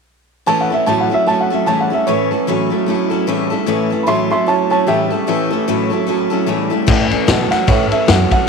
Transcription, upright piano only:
0.47 0.60 A5 loud
0.61 0.74 F#5 medium
0.74 0.87 E5 medium
0.87 1.00 A5 medium
1.00 1.14 F#5 medium
1.14 1.27 E5 medium
1.28 1.40 A5 medium
1.41 1.54 F#5 medium
1.54 1.67 E5 medium
1.67 1.80 A5 medium
1.80 1.94 F#5 medium
1.94 2.07 E5 medium
2.07 2.85 C#5 medium
4.03 4.29 E5 medium
4.03 4.06 B5 medium
4.08 4.30 C6 medium
4.31 4.47 E5 medium
4.31 4.48 C6 medium
4.47 4.69 C#5 medium
4.47 4.70 A5 medium
4.71 4.86 C#5 medium
4.71 4.87 A5 medium
4.87 5.64 G4 medium
4.87 5.66 E5 loud
7.51 7.67 F#5 medium
7.68 7.91 C#5 medium
7.92 8.08 E5 medium
8.09 8.31 F#5 medium
8.32 8.48 F#5 medium

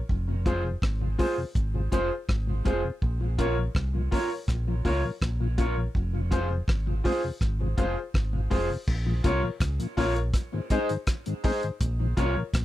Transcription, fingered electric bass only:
0.10 0.74 F1 loud
0.83 1.15 G#1 medium
1.56 1.88 G#1 medium
1.93 2.09 F1 medium
2.29 2.61 G#1 medium
2.67 2.83 F1 medium
3.03 3.67 A#1 loud
3.76 4.08 C2 medium
4.49 4.81 A#1 loud
4.86 5.02 C#2 medium
5.22 5.87 A#1 medium
5.96 6.60 F1 loud
6.68 7.01 G#1 medium
7.41 7.74 G#1 loud
7.78 7.95 F1 medium
8.15 8.47 G#1 medium
8.52 8.68 F1 medium
8.88 9.20 A#1 loud
9.25 9.42 C2 loud
9.61 9.78 C#2 loud
9.98 10.30 A#1 medium
11.81 12.13 A#1 loud
12.18 12.34 C2 loud
12.54 12.65 A#1 medium

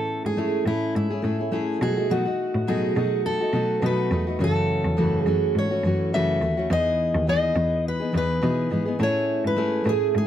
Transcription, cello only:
0.00 0.16 A2 medium
0.25 0.48 G#2 medium
0.66 0.89 A2 medium
0.95 1.19 G#2 medium
1.24 1.71 A2 medium
1.81 2.41 B2 medium
2.55 2.78 A2 medium
2.96 3.33 B2 medium
3.53 3.77 B2 medium
3.82 4.06 B2 medium
4.11 4.35 E2 medium
4.39 4.76 F#2 medium
4.85 5.08 E2 medium
5.26 5.50 F#2 medium
5.56 5.83 G#2 medium
5.83 6.31 F#2 medium
6.41 6.65 D#2 medium
6.70 7.06 E2 medium
7.15 7.38 D#2 medium
7.56 7.93 E2 medium
8.14 8.38 E2 medium
8.43 8.71 B2 medium
8.72 8.95 G#2 medium
9.00 9.36 A2 medium
9.44 9.68 G#2 medium
9.86 10.09 A2 medium
10.15 10.27 G#2 medium

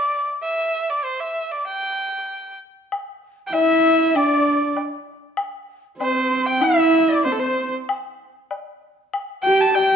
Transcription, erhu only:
0.00 0.28 D5 medium
0.43 0.91 E5 medium
0.89 1.05 D5 medium
1.04 1.21 C5 medium
1.20 1.53 E5 medium
1.51 1.66 D5 medium
1.67 2.56 G5 medium
3.47 3.54 G5 medium
3.53 4.18 E5 medium
4.16 4.77 D5 medium
6.00 6.48 C5 medium
6.46 6.64 G5 medium
6.63 7.10 E5 medium
7.08 7.24 D5 medium
7.24 7.33 C5 medium
7.32 7.41 A4 medium
7.39 7.73 C5 medium
9.43 9.62 G5 medium
9.61 9.76 A5 medium
9.74 9.96 G5 medium

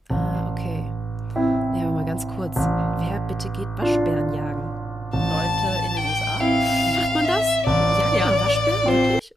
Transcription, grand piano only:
0.10 2.53 A1 soft
1.36 2.53 C4 soft
1.36 2.53 E4 soft
2.56 5.10 A1 soft
3.81 5.10 D4 soft
3.81 5.10 F4 soft
5.13 7.61 A1 soft
6.40 7.62 C4 soft
6.40 7.62 E4 soft
7.67 9.19 A1 soft
8.86 9.19 C4 soft
8.86 9.19 F4 soft

